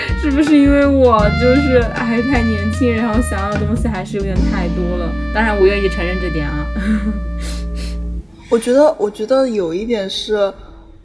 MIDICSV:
0, 0, Header, 1, 5, 480
1, 0, Start_track
1, 0, Key_signature, -2, "major"
1, 0, Tempo, 748130
1, 762, Time_signature, 4, 2, 24, 8
1, 1250, Tempo, 790514
1, 2210, Tempo, 839161
1, 5957, End_track
2, 0, Start_track
2, 0, Title_t, "Muted trumpet"
2, 0, Program_c, 0, 59
2, 0, Note_on_c, 0, 70, 78
2, 207, Note_on_c, 0, 69, 65
2, 217, Note_off_c, 0, 70, 0
2, 533, Note_off_c, 0, 69, 0
2, 783, Note_on_c, 0, 77, 95
2, 1130, Note_off_c, 0, 77, 0
2, 1164, Note_on_c, 0, 74, 82
2, 1736, Note_on_c, 0, 75, 78
2, 1745, Note_off_c, 0, 74, 0
2, 2449, Note_off_c, 0, 75, 0
2, 2696, Note_on_c, 0, 74, 80
2, 4884, Note_off_c, 0, 74, 0
2, 5957, End_track
3, 0, Start_track
3, 0, Title_t, "Reed electric piano"
3, 0, Program_c, 1, 4
3, 0, Control_c, 1, 64, 127
3, 0, Note_on_c, 1, 58, 54
3, 0, Note_on_c, 1, 60, 50
3, 0, Note_on_c, 1, 62, 59
3, 0, Note_on_c, 1, 65, 58
3, 728, Note_off_c, 1, 65, 0
3, 735, Note_off_c, 1, 58, 0
3, 741, Note_off_c, 1, 60, 0
3, 750, Note_on_c, 1, 53, 50
3, 762, Note_on_c, 1, 55, 49
3, 768, Note_off_c, 1, 62, 0
3, 771, Control_c, 1, 64, 0
3, 777, Note_on_c, 1, 58, 52
3, 789, Note_on_c, 1, 50, 61
3, 900, Control_c, 1, 64, 127
3, 2179, Note_off_c, 1, 53, 0
3, 2184, Note_off_c, 1, 55, 0
3, 2191, Note_off_c, 1, 58, 0
3, 2197, Note_off_c, 1, 50, 0
3, 2206, Note_on_c, 1, 51, 49
3, 2213, Note_on_c, 1, 55, 46
3, 2215, Control_c, 1, 64, 0
3, 2217, Note_on_c, 1, 57, 50
3, 2224, Note_on_c, 1, 50, 57
3, 2304, Control_c, 1, 64, 127
3, 2651, Note_on_c, 1, 53, 68
3, 2667, Note_off_c, 1, 57, 0
3, 2674, Note_on_c, 1, 57, 59
3, 2680, Note_off_c, 1, 51, 0
3, 2684, Note_off_c, 1, 55, 0
3, 2687, Control_c, 1, 64, 0
3, 2689, Note_off_c, 1, 50, 0
3, 2697, Note_on_c, 1, 60, 56
3, 2719, Note_on_c, 1, 62, 73
3, 2797, Control_c, 1, 64, 127
3, 4839, Note_off_c, 1, 53, 0
3, 4862, Note_off_c, 1, 57, 0
3, 4885, Note_off_c, 1, 60, 0
3, 4907, Note_off_c, 1, 62, 0
3, 5957, End_track
4, 0, Start_track
4, 0, Title_t, "Analog synth bass"
4, 0, Program_c, 2, 38
4, 67, Note_on_c, 2, 36, 86
4, 247, Note_off_c, 2, 36, 0
4, 429, Note_on_c, 2, 34, 81
4, 506, Note_off_c, 2, 34, 0
4, 542, Note_on_c, 2, 40, 86
4, 725, Note_off_c, 2, 40, 0
4, 773, Note_on_c, 2, 39, 95
4, 1157, Note_off_c, 2, 39, 0
4, 1404, Note_on_c, 2, 41, 44
4, 1439, Note_off_c, 2, 41, 0
4, 1490, Note_on_c, 2, 41, 79
4, 1870, Note_off_c, 2, 41, 0
4, 1980, Note_on_c, 2, 39, 72
4, 2169, Note_off_c, 2, 39, 0
4, 2225, Note_on_c, 2, 41, 83
4, 2326, Note_off_c, 2, 41, 0
4, 2351, Note_on_c, 2, 38, 75
4, 2427, Note_off_c, 2, 38, 0
4, 2599, Note_on_c, 2, 35, 79
4, 2672, Note_off_c, 2, 35, 0
4, 2691, Note_on_c, 2, 34, 91
4, 4879, Note_off_c, 2, 34, 0
4, 5957, End_track
5, 0, Start_track
5, 0, Title_t, "Drums"
5, 54, Note_on_c, 9, 42, 60
5, 58, Note_on_c, 9, 36, 78
5, 118, Note_off_c, 9, 42, 0
5, 122, Note_off_c, 9, 36, 0
5, 198, Note_on_c, 9, 42, 46
5, 262, Note_off_c, 9, 42, 0
5, 279, Note_on_c, 9, 42, 69
5, 302, Note_on_c, 9, 37, 99
5, 343, Note_off_c, 9, 42, 0
5, 366, Note_off_c, 9, 37, 0
5, 421, Note_on_c, 9, 36, 74
5, 485, Note_off_c, 9, 36, 0
5, 525, Note_on_c, 9, 42, 59
5, 589, Note_off_c, 9, 42, 0
5, 671, Note_on_c, 9, 42, 44
5, 683, Note_on_c, 9, 37, 31
5, 735, Note_off_c, 9, 42, 0
5, 747, Note_off_c, 9, 37, 0
5, 764, Note_on_c, 9, 42, 66
5, 765, Note_on_c, 9, 36, 84
5, 828, Note_off_c, 9, 42, 0
5, 829, Note_off_c, 9, 36, 0
5, 906, Note_on_c, 9, 42, 27
5, 970, Note_off_c, 9, 42, 0
5, 999, Note_on_c, 9, 42, 52
5, 1063, Note_off_c, 9, 42, 0
5, 1147, Note_on_c, 9, 36, 70
5, 1166, Note_on_c, 9, 42, 43
5, 1211, Note_off_c, 9, 36, 0
5, 1230, Note_off_c, 9, 42, 0
5, 1258, Note_on_c, 9, 42, 69
5, 1267, Note_on_c, 9, 37, 94
5, 1319, Note_off_c, 9, 42, 0
5, 1327, Note_off_c, 9, 37, 0
5, 1387, Note_on_c, 9, 42, 27
5, 1448, Note_off_c, 9, 42, 0
5, 1481, Note_on_c, 9, 36, 70
5, 1495, Note_on_c, 9, 42, 59
5, 1542, Note_off_c, 9, 36, 0
5, 1556, Note_off_c, 9, 42, 0
5, 1636, Note_on_c, 9, 42, 43
5, 1696, Note_off_c, 9, 42, 0
5, 1725, Note_on_c, 9, 42, 71
5, 1786, Note_off_c, 9, 42, 0
5, 1874, Note_on_c, 9, 42, 29
5, 1876, Note_on_c, 9, 37, 28
5, 1935, Note_off_c, 9, 42, 0
5, 1937, Note_off_c, 9, 37, 0
5, 1970, Note_on_c, 9, 42, 59
5, 1973, Note_on_c, 9, 36, 74
5, 2031, Note_off_c, 9, 42, 0
5, 2033, Note_off_c, 9, 36, 0
5, 2119, Note_on_c, 9, 42, 48
5, 2180, Note_off_c, 9, 42, 0
5, 2204, Note_on_c, 9, 42, 62
5, 2225, Note_on_c, 9, 37, 99
5, 2262, Note_off_c, 9, 42, 0
5, 2282, Note_off_c, 9, 37, 0
5, 2343, Note_on_c, 9, 36, 63
5, 2346, Note_on_c, 9, 42, 29
5, 2400, Note_off_c, 9, 36, 0
5, 2403, Note_off_c, 9, 42, 0
5, 2448, Note_on_c, 9, 42, 54
5, 2505, Note_off_c, 9, 42, 0
5, 2591, Note_on_c, 9, 42, 43
5, 2648, Note_off_c, 9, 42, 0
5, 2683, Note_on_c, 9, 36, 85
5, 2685, Note_on_c, 9, 49, 68
5, 2740, Note_off_c, 9, 36, 0
5, 2742, Note_off_c, 9, 49, 0
5, 5957, End_track
0, 0, End_of_file